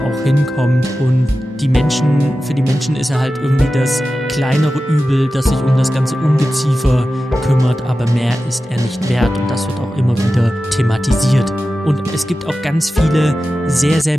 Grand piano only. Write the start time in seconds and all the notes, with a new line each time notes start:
Already playing: A2 G3 C4 E4 A4
1.75 B2 F#3 D4 B4
3.59 D3 D4 B4
5.46 C3 G3 B3 A4
5.53 C4
7.31 G4 A4 C5
9.21 G2 G3 D4 B4
11.10 G3 D4 D5
12.96 A3 F4 C5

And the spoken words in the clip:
auch hinkommt und die Menschen, für die Menschen ist er halt irgendwie das kleinere Übel, das sich um das ganze Ungeziefer kümmert, aber mehr ist er nicht wert und das wird auch immer wieder thematisiert. Und es gibt auch ganz viele sehr, sehr